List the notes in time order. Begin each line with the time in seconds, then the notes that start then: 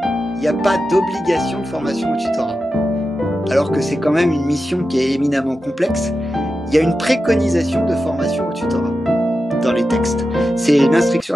0.03 A#1 G5
0.49 G3 A#3 D4
0.59 A5
0.70 A#5
0.91 A5
1.02 A#5
1.15 G5
1.25 A5
1.35 C2 G5
1.82 G3 A#3 E4
2.02 F5
2.25 E5
2.37 F5
2.49 D5
2.61 E5
2.72 D2 F3 A3 D4 D5
3.19 G2 F3 G3 D4 B4
3.31 A4
3.43 G4
3.57 A4
3.68 C2 E3 A3 D4 G4
4.18 F2 F4
4.79 F3 A3 C4
5.62 C5
5.86 D1 D2 D5
6.34 F3 A3 D4 G5
6.81 F3 A3 F5
6.85 D4
7.06 E5
7.26 F1 F2 D5
7.72 F3 A3 D4 E5
8.19 F3 A3 D4 D5
8.39 A4
8.61 A#0 A#1 A#4
9.06 F3 A#3 D4 E5
9.50 F3 A#3 D4 D5
9.69 C5
9.90 D1 D2 A#4
10.34 F3 A#3 F4 C5
10.79 F3 A#3 F4 A#4
11.00 C5